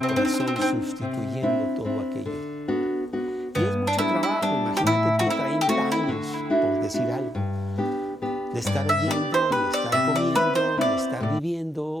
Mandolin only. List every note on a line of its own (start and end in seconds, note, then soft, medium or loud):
0.03 0.07 C4 soft
0.09 0.15 C4 soft
0.16 0.24 C4 medium
0.25 0.32 C4 soft
0.34 0.39 C4 soft
0.40 0.46 C4 soft
0.48 0.54 C4 soft
0.56 0.60 C4 soft
0.62 0.69 C4 medium
3.55 3.86 B3 medium
3.87 3.97 D4 medium
3.98 4.21 E4 medium
4.23 4.41 E4 medium
4.43 4.72 D4 medium
4.77 4.81 G4 medium
4.87 5.15 E4 medium
5.19 5.27 F#4 medium
5.30 5.58 E4 medium
5.61 5.68 G4 medium
5.69 5.88 F#4 medium
5.92 6.09 E4 medium
8.67 8.87 D5 medium
8.89 9.10 E5 medium
9.11 9.30 D5 loud
9.34 9.52 C5 medium
9.52 9.72 B4 medium
9.73 9.95 D5 medium
9.92 10.16 E5 medium
10.16 10.35 D5 medium
10.36 10.55 B4 medium
10.55 10.76 C5 medium
10.81 11.10 D5 medium